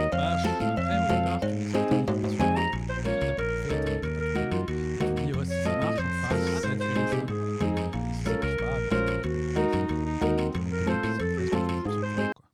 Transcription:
Already playing: D#5
0.12 F2 F5, cowbell, high conga, long guiro
0.44 C4 F4 A4 A5, cowbell, high conga, short guiro
0.60 A2 F5, high conga, short guiro
0.76 F2 F5, cowbell, high conga, long guiro
0.92 high conga
1.09 F2 C4 F4 A4, cowbell, high conga, low timbale, short guiro
1.26 short guiro
1.42 G#2, cowbell, high conga, long guiro
1.73 C4 D#4 G#4, cowbell, high conga, high timbale, short guiro
1.91 C3, high conga, high timbale, short guiro
2.07 G#2, cowbell, low timbale, long guiro
2.23 high conga, low timbale
2.39 F2 C4 D#4 G#4 G#5, cowbell, high conga, low conga, low timbale, short guiro
2.56 A#5, low timbale, short guiro
2.72 A#1, high conga, high timbale, long guiro
2.89 C5
3.04 A#3 C#4 F4 C#5, high conga, high timbale, short guiro
3.21 C#2, high timbale, short guiro
3.37 A#1 A#4, high conga, high timbale, long guiro
3.62 A#4
3.69 C#2 A#3 C#4 D#4 A4, high conga, high timbale, short guiro
3.86 high timbale, short guiro
4.02 D#2 A#4, high conga, high timbale, long guiro
4.20 A#4
4.35 A#3 D#4 F#4, high conga, high timbale, short guiro
4.51 F#2 F4, high timbale, short guiro
4.68 D#2 F#4, high timbale, long guiro
5.00 D#2 A#3 D#4 F#4, high conga, low conga, high timbale, low timbale, short guiro
5.16 high timbale, short guiro
5.33 F2, high conga, high timbale, long guiro
5.50 C#5
5.65 C4 F4 A4 D#5, high conga, high timbale, short guiro
5.82 A2, high timbale, short guiro
5.98 F2 C5, high conga, high timbale, long guiro
6.30 F2 C4 F4 A4 A#4, high conga, high timbale, low timbale, short guiro
6.47 high timbale, short guiro
6.63 G#2 C5, high conga, high timbale, long guiro
6.80 C5
6.95 C4 D#4 G#4, high conga, high timbale, short guiro
7.12 C3 G4, high timbale, short guiro
7.28 G#2 G#4, high conga, high timbale, long guiro
7.60 F2 C4 D#4 G#4, high conga, low conga, high timbale, short guiro
7.77 high timbale, short guiro
7.93 A#1 A#3, high conga, high timbale, long guiro
8.25 C#4 F4 A4 A#4, high conga, high timbale, short guiro
8.42 C#2 A#4, high timbale, short guiro
8.58 A#1, high conga, high timbale, long guiro
8.90 A#1 C#4 F4 A#4 C5, high conga, high timbale, low timbale, short guiro
9.06 high timbale, short guiro
9.23 D#2 F#4, high conga, high timbale, long guiro
9.55 D#4 F#4 A#4, high conga, high timbale, short guiro
9.73 F#2, high timbale, short guiro
9.89 D#2, high conga, high timbale, long guiro
10.05 D#4
10.21 D#2 D#4 F#4 A#4, high conga, low conga, high timbale, short guiro
10.38 C4, high timbale, short guiro
10.54 F2, high conga, high timbale, long guiro
10.72 A#4
10.86 C4 F4 A4 C5, high conga, high timbale, short guiro
11.03 A2, high timbale, short guiro
11.20 F2 A4, high conga, high timbale, long guiro
11.38 F#4
11.51 F2 C4 F4 A4, high conga, high timbale, low timbale, short guiro
11.69 high timbale, short guiro
11.85 G#2 G#4, high conga, high timbale, long guiro
12.02 C5
12.17 C4 D#4 G#4 C5, high conga, short guiro

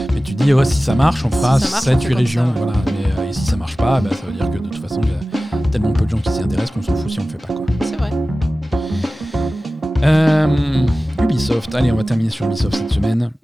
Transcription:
0.09 C#2 C#4 F4, kick, snare, closed hi-hat
0.27 F#3, closed hi-hat
0.39 G#3, snare, closed hi-hat
0.58 D#2 F#3 C#4 F4
0.71 C#2 D#3, muted clean electric guitar stroke, kick, closed hi-hat
0.89 D2 F#3 C#4 F4, snare
1.01 D#2 D#3 A#3, kick, closed hi-hat
1.21 snare
1.32 F#3 C#4 F4, muted clean electric guitar stroke, kick, closed hi-hat
1.50 C#2 G#3 C#4 F4
1.64 snare, closed hi-hat
1.82 A#3, muted picked electric bass stroke
1.93 D#2 F#3 C#4 F4, muted clean electric guitar stroke, kick, closed hi-hat
2.13 G#3
2.24 D#3 A#3, closed hi-hat
2.43 muted clean electric guitar stroke, snare
2.56 F#3 C#4 F4, muted picked electric bass stroke, closed hi-hat
2.74 A#1 F#3 C#4 F4, kick, snare, closed hi-hat
2.86 G#3 C#4 F4, muted picked electric bass stroke, snare, closed hi-hat
3.05 C#2 D#3, muted clean electric guitar stroke, kick
3.17 C#4 F4, closed hi-hat
3.36 D2 F#3
3.48 D#2 D#3 A#3, kick, closed hi-hat
3.68 snare
3.79 F#3 C#4 F4, muted clean electric guitar stroke, kick, closed hi-hat
3.97 F#2 G#3 C#4 F4
4.11 snare, closed hi-hat
4.28 A#3, muted picked electric bass stroke
4.40 D#2 F#3 C#4 F4, muted clean electric guitar stroke, kick, closed hi-hat
4.59 G#3
4.71 D#3 A#3, closed hi-hat
4.90 F#3 C#4 F4, muted clean electric guitar stroke, muted picked electric bass stroke
5.03 C#2, kick, snare, closed hi-hat
5.21 F#3, closed hi-hat
5.32 G#3, snare, closed hi-hat
5.52 D#2 F#3 C#4 F4
5.64 C#2 D#3, muted clean electric guitar stroke, kick, closed hi-hat
5.82 D2 F#3 C#4 F4
5.95 D#2 D#3 A#3, kick, closed hi-hat
6.15 snare
6.26 F#3 C#4 F4, muted clean electric guitar stroke, kick, closed hi-hat
6.44 C#2 G#3 C#4 F4
6.58 snare, closed hi-hat
6.76 A#3, muted picked electric bass stroke
6.88 D#2 F#3 C#4 F4, muted clean electric guitar stroke, kick, closed hi-hat
7.06 G#3
7.18 D#3 A#3, closed hi-hat
7.37 muted clean electric guitar stroke, snare
7.49 F#3 C#4 F4, muted picked electric bass stroke, closed hi-hat
7.68 A#1 F#3 C#4 F4, kick, snare
7.80 G#3 C#4 F4, snare, closed hi-hat
7.99 C#2 D#3, muted clean electric guitar stroke, kick
8.11 D#2 C#4 F4, closed hi-hat
8.29 D2 F#3
8.41 D#2 D#3 A#3, kick, closed hi-hat
8.62 snare
8.72 F#3 C#4 F4, muted clean electric guitar stroke, kick, closed hi-hat
8.90 F#2 G#3 C#4 F4
9.03 snare, closed hi-hat
9.21 A#3, muted picked electric bass stroke
9.34 D#2 F#3 C#4 F4, muted clean electric guitar stroke, kick, closed hi-hat
9.52 G#3
9.65 D#3 A#3, closed hi-hat
9.83 F#3 C#4 F4, muted picked electric bass stroke, muted clean electric guitar stroke, closed hi-hat
9.95 C#2 C#4 F4, kick, snare, closed hi-hat
10.14 F#3, closed hi-hat
10.26 G#3, snare, closed hi-hat
10.44 D#2 F#3 C#4 F4
10.56 C#2 D#3, muted clean electric guitar stroke, kick, closed hi-hat
10.75 D2 F#3 C#4 F4
10.87 D#2 D#3 A#3, kick, closed hi-hat
11.08 snare
11.18 F#3 C#4 F4, muted clean electric guitar stroke, kick, closed hi-hat
11.37 C#2 G#3 C#4 F4
11.50 snare, closed hi-hat
11.68 A#3, muted picked electric bass stroke
11.80 D#2 F#3 C#4 F4, muted clean electric guitar stroke, kick, closed hi-hat
11.98 G#3
12.11 D#3 A#3, closed hi-hat
12.29 muted clean electric guitar stroke, snare, closed hi-hat
12.42 F#3 C#4 F4, muted picked electric bass stroke, closed hi-hat
12.59 A#1 F#3 C#4 F4, kick, closed hi-hat
12.72 G#3 C#4 F4, muted picked electric bass stroke, snare, closed hi-hat
12.91 C#2 D#3, muted clean electric guitar stroke, kick
13.03 C#4 F4, closed hi-hat

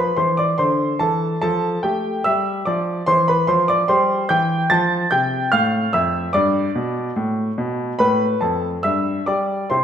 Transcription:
Already playing: B5
0.00 B4
0.16 E3 C5 C6
0.37 D5 D6
0.58 D3 C5 C6
0.99 E3 A4 A5
1.41 F3 A4 A5
1.83 A3 G4 G5
2.24 G3 E5 E6
2.65 F3 D5 D6
3.06 E3 C5 C6
3.28 B4 B5
3.47 F3 C5 C6
3.68 D5 D6
3.88 G3 C5 C6
4.29 E3 G5 G6
4.70 F3 A5 A6
5.11 C3 G5 G6
5.52 A2 F5 F6
5.93 F2 E5 E6
6.33 G2 D5 D6
6.75 B2
7.16 A2
7.58 B2
7.99 A2 B4 B5
8.41 F2 A4 A5
8.83 G2 E5 E6
9.26 G3 D5 D6
9.70 C3 C4 E4 C5 C6

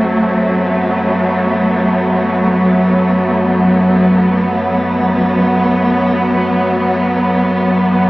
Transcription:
Already playing: F#2 F#3 A3 C4
0.47 B3
7.51 F#2
7.77 E3

